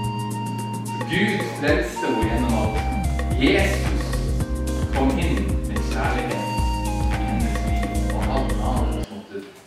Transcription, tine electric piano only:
0.00 1.63 A#2 medium
0.00 1.64 G#3 medium
0.00 1.64 D#4 medium
0.00 1.65 G#4 medium
2.22 2.45 C3 medium
2.22 2.45 A#3 medium
2.22 2.45 D#4 medium
2.22 2.45 C5 medium
2.49 3.37 C3 medium
2.49 3.37 A#3 medium
2.49 3.38 D#4 medium
2.49 3.38 D#5 medium
3.58 4.25 C3 medium
3.58 4.25 A#3 medium
3.58 4.25 D#4 medium
3.58 4.26 C5 medium
4.40 4.63 C3 loud
4.40 4.63 A#3 medium
4.40 4.63 D#4 medium
4.40 4.63 C5 loud
4.68 5.55 C3 medium
4.68 5.56 A#3 medium
4.68 5.56 D#4 medium
4.68 5.56 C5 medium
5.76 6.31 C3 loud
5.76 6.31 A#3 medium
5.76 6.30 D#4 medium
5.76 6.32 A#4 loud
6.31 6.76 A#2 medium
6.31 6.76 G#3 medium
6.31 6.76 D#4 medium
6.31 6.76 C5 medium
6.86 7.74 A#2 medium
6.86 7.74 G#3 medium
6.86 7.74 D#4 medium
6.86 7.74 C5 medium
7.95 8.61 A#2 medium
7.95 8.62 G#3 medium
7.95 8.62 D#4 medium
7.95 8.03 B4 medium
8.02 8.65 C5 medium
8.77 8.99 A#2 medium
8.77 8.99 G#3 medium
8.77 9.00 D#4 medium
8.77 9.00 A#4 loud

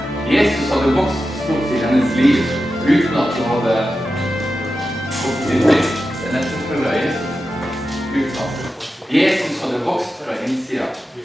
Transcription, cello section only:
0.05 0.64 D3 medium
0.72 1.31 D3 medium
1.38 1.96 D3 medium
2.04 2.63 F2 medium
2.71 3.30 F2 medium
3.38 3.98 F2 medium
4.06 4.65 G2 medium
4.73 5.32 G2 medium
5.41 6.02 G2 medium
6.10 6.70 F2 medium
6.79 7.40 F2 medium
7.49 8.13 D2 medium
8.24 8.69 C2 medium

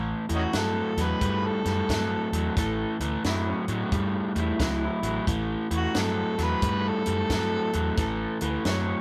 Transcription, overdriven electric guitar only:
0.00 0.25 A2 medium
0.00 0.25 E3 medium
0.29 0.51 A2 medium
0.29 0.51 E3 medium
0.53 0.93 A2 medium
0.53 0.93 F#3 medium
0.97 1.19 A2 medium
0.97 1.19 F#3 medium
1.22 1.61 A2 medium
1.22 1.61 G3 medium
1.65 1.86 A2 medium
1.65 1.87 G3 medium
1.90 2.28 A2 medium
1.90 2.29 F#3 medium
2.33 2.54 A2 medium
2.33 2.55 F#3 medium
2.57 2.96 A2 medium
2.57 2.96 E3 medium
3.01 3.22 A2 medium
3.01 3.22 E3 medium
3.25 3.64 A2 medium
3.25 3.64 F#3 medium
3.69 3.90 A2 medium
3.69 3.90 F#3 medium
3.92 4.31 A2 medium
3.92 4.32 G3 medium
4.35 4.57 A2 medium
4.35 4.57 G3 medium
4.59 4.99 A2 medium
4.59 4.99 F#3 medium
5.03 5.25 A2 medium
5.03 5.25 F#3 medium
5.27 5.66 A2 medium
5.27 5.67 E3 medium
5.71 5.92 A2 medium
5.71 5.93 E3 medium
5.94 6.34 A2 medium
5.94 6.34 F#3 medium
6.38 6.60 A2 medium
6.38 6.60 F#3 medium
6.62 7.02 A2 medium
6.62 7.02 G3 medium
7.06 7.28 A2 medium
7.06 7.28 G3 medium
7.30 7.69 A2 medium
7.30 7.70 F#3 medium
7.73 7.95 A2 medium
7.73 7.95 F#3 medium
7.98 8.37 A2 medium
7.98 8.37 E3 medium
8.41 8.63 A2 medium
8.41 8.63 E3 medium
8.65 9.01 A2 medium
8.65 9.01 F#3 medium

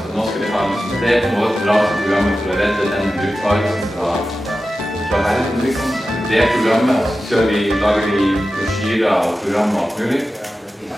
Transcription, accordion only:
0.43 0.74 B5 medium
0.76 0.91 D6 medium
0.92 1.07 B5 medium
1.07 1.23 A5 medium
1.24 1.39 G5 medium
1.41 1.56 A5 medium
1.55 1.71 G5 medium
1.72 2.34 D5 loud
2.49 2.51 B4 medium
2.53 2.84 C5 medium
2.85 3.01 D5 medium
3.01 3.17 E5 medium
3.17 3.33 G5 medium
3.34 3.49 A5 medium
3.50 3.81 E5 medium
4.47 4.63 D5 medium
4.62 4.78 E5 medium
4.79 5.10 A5 medium
5.11 5.41 B4 medium
5.11 5.43 G5 medium
5.75 5.91 D5 loud
5.92 6.08 E5 medium
6.07 6.39 A5 medium
6.39 6.71 B5 loud
7.71 7.86 D5 loud
7.86 8.02 C5 medium
8.02 8.18 D5 medium
8.18 8.34 C5 medium
8.36 8.51 E5 medium
8.51 8.67 D5 medium
8.67 8.83 E5 loud
8.84 8.95 D5 medium

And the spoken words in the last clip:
så nå skal de ha liksom, Det et moralske programmet for å redde den gruppa liksom, fra, fra, verden. liksom. Det programmet, og så vi, lager vi brosjyrer og programmer og alt mulig.